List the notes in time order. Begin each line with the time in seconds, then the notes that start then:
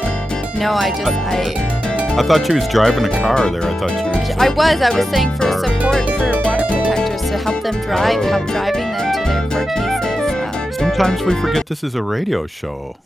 0.02 G1 D3 F3 A#3 D4 G4 F5
0.29 D3 F3 A#3 D4 G4
0.43 F5
0.54 D2 D3 F3 A#3 D4 G4
0.81 D3 F3 A#3 D4 G4 A#5
0.94 A#3 D4 G4 G5
1.05 G1 D3 F3 A#3 D4 G4 A5
1.31 D3 F3 A#3 D4 G4
1.45 F#5
1.55 A#1 D3 F3 A#3 D4 G4 G5
1.70 F5
1.83 C2 D3 F3 A#3 D4 G4 E5
1.96 A#3 D4 G4 G5
2.08 D2 D3 F3 C4 D4 A4 F5
2.23 A4
2.35 D3 F3 C4 D4 A4 C5
2.50 E5
2.60 A1 D3 F3 C4 D4 A4 F5
2.85 D3 F3 C4 D4 A4 D5
2.99 C4 D4 A4
3.11 A1 E3 G3 C#4 E4 A4 G5
3.36 E3 G3 C#4 E4 A4
3.61 E2 E3 G3 C#4 E4 A4
3.88 E3 G3 C#4 E4 A4 E5
4.03 C#4 E4 A4
4.14 G1 D3 F3 A#3 D4 G4 G5
4.39 D3 F3 A#3 D4 G4
4.65 D2 D3 F3 A#3 D4 G4
4.90 D3 F3 A#3 D4 G4 G5
5.04 A#3 D4 G4
5.15 D2 D3 F3 C4 D4 A4 A5
5.41 D3 F3 C4 D4 A4
5.66 G1 D3 F3 A#3 D4 G4 A#4
5.80 B4
5.92 D3 F3 A#3 D4 G4 C5
6.07 A#3 D4 G4 D5
6.17 A1 E3 G3 C#4 E4 A4 C#5
6.33 D5
6.44 E3 G3 C#4 E4 A4 E5
6.59 F5
6.69 E1 E3 G3 C#4 E4 A4 E5
6.85 A4
6.96 E3 G3 C#4 E4 A4
7.10 C#4 E4 A4
7.21 D2 D3 F3 C4 D4 A4
7.46 D3 F3 C4 D4 A4
7.62 G#4
7.71 A1 D3 F3 C4 D4 A4
7.88 A#4
7.96 D3 F3 C4 D4 A4 C5
8.10 C4 D4 A4 C#5
8.21 G1 D3 F3 A#3 D4 G4 D5
8.40 F4
8.47 D3 F3 A#3 D4 G4 A4
8.66 D5
8.74 D2 D3 F3 A#3 D4 G4
8.79 E5
8.93 F5
8.98 D3 F3 A#3 D4 G4
9.03 G5
9.13 A#3 D4 G4 E5
9.25 D2 D3 F3 C4 D4 A4 F5
9.42 A4
9.50 D3 F3 C4 D4 A4 C5
9.67 E5
9.76 A1 D3 F3 C4 D4 A4 F5
9.88 G5
9.97 F5
10.02 D3 F3 C4 D4 A4 E5
10.16 C4 D4 A4 D5
10.27 D2 D3 F3 C4 D4 A4 C5
10.46 E4
10.53 D3 F3 C4 D4 A4
10.70 C5
10.78 A1 D3 F3 C4 D4 A4 D5
10.95 C5
11.04 D3 F3 C4 D4 A4
11.18 C4 D4 G4 A4
11.29 G1 D3 F3 A#3 D4 F4 G4
11.46 A#4
11.55 D3 F3 A#3 D4 G4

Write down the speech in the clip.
no, I just I I thought she was driving a car there. I thought she was. I was I was saying for support for water protectors to help them drive, Oh. help driving them to their court cases. Um, Sometimes we forget this is a radio show.